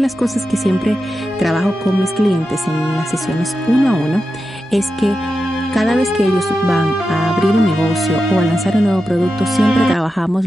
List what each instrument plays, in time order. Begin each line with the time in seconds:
0.01 cello G#2, viola C4, violin C5 D#5
1.22 viola G#4, violin G#5
1.62 cello A#2, viola G4, violin G5
2.41 cello C3, viola F4, violin F5 G#5
3.20 viola D#4, violin D#5 G#5
4.74 cello F2, viola C4, violin C5 G#5
5.88 viola G#4, violin G#5
6.25 cello G2, viola G4, violin G5
6.99 cello G#2, viola F4, violin F5
7.41 viola G4
7.50 viola F4
7.57 viola D#4
7.65 viola F4
7.72 viola D#4, violin D#5
9.19 cello G#2, viola C4, violin C5 F5